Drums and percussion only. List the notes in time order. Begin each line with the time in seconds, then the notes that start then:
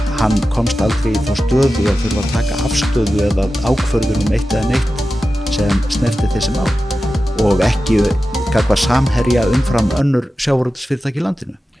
0.06 closed hi-hat, mid tom
0.18 closed hi-hat, ride
0.30 closed hi-hat
0.37 closed hi-hat
0.42 kick, closed hi-hat, mid tom
0.55 closed hi-hat
0.67 closed hi-hat, ride
0.79 closed hi-hat, mid tom
0.91 kick, clap, closed hi-hat
1.03 closed hi-hat
1.15 closed hi-hat, mid tom, ride
1.27 closed hi-hat
1.39 kick, closed hi-hat
1.51 closed hi-hat, mid tom
1.63 closed hi-hat, ride
1.75 closed hi-hat
1.87 kick, clap, closed hi-hat, mid tom
1.99 closed hi-hat
2.11 closed hi-hat, ride
2.23 closed hi-hat, mid tom
2.29 closed hi-hat
2.35 kick, closed hi-hat, mid tom, crash
2.47 closed hi-hat
2.59 closed hi-hat, ride
2.71 closed hi-hat, mid tom
2.83 kick, clap, closed hi-hat
2.95 closed hi-hat
3.07 closed hi-hat, mid tom, ride
3.19 closed hi-hat
3.31 kick, closed hi-hat
3.43 closed hi-hat, mid tom
3.55 closed hi-hat, ride
3.67 closed hi-hat
3.79 kick, clap, closed hi-hat, mid tom
3.91 closed hi-hat
4.03 closed hi-hat, ride
4.15 closed hi-hat, mid tom
4.21 closed hi-hat
4.26 kick, closed hi-hat
4.39 closed hi-hat
4.51 closed hi-hat, mid tom, ride
4.63 closed hi-hat
4.75 kick, clap, closed hi-hat
4.87 closed hi-hat, mid tom
4.99 closed hi-hat, ride
5.11 closed hi-hat
5.23 kick, closed hi-hat, mid tom
5.35 closed hi-hat
5.47 closed hi-hat, ride
5.59 closed hi-hat, mid tom
5.71 kick, clap, closed hi-hat
5.83 closed hi-hat
5.95 closed hi-hat, mid tom, ride
6.07 closed hi-hat
6.13 closed hi-hat
6.18 kick, closed hi-hat
6.31 closed hi-hat, mid tom
6.43 closed hi-hat, ride
6.55 closed hi-hat
6.67 kick, clap, closed hi-hat, mid tom
6.79 closed hi-hat
6.91 closed hi-hat, ride
7.03 closed hi-hat, mid tom
7.15 kick, closed hi-hat
7.27 closed hi-hat
7.39 closed hi-hat, mid tom, ride
7.51 closed hi-hat
7.63 kick, clap, closed hi-hat
7.75 closed hi-hat, mid tom
7.87 closed hi-hat, ride
7.99 closed hi-hat
8.05 closed hi-hat
8.11 kick, closed hi-hat, mid tom
8.23 closed hi-hat
8.34 closed hi-hat, ride
8.47 closed hi-hat, mid tom
8.58 kick, clap, closed hi-hat
8.71 closed hi-hat
8.82 closed hi-hat, mid tom, ride
8.94 closed hi-hat
9.06 kick, closed hi-hat
9.19 closed hi-hat, mid tom
9.30 closed hi-hat, ride
9.42 closed hi-hat
9.54 kick, clap, closed hi-hat, mid tom
9.66 closed hi-hat
9.78 closed hi-hat, ride
9.91 closed hi-hat, mid tom
9.97 closed hi-hat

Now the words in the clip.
hann komst aldrei í þá stöðu að þurfa að taka afstöðu eða ákvörðunum eitt eða neitt sem snerti þessi mál og ekki gagvar samherja umfram önnur sjávarútisfyrirtæki í landinu.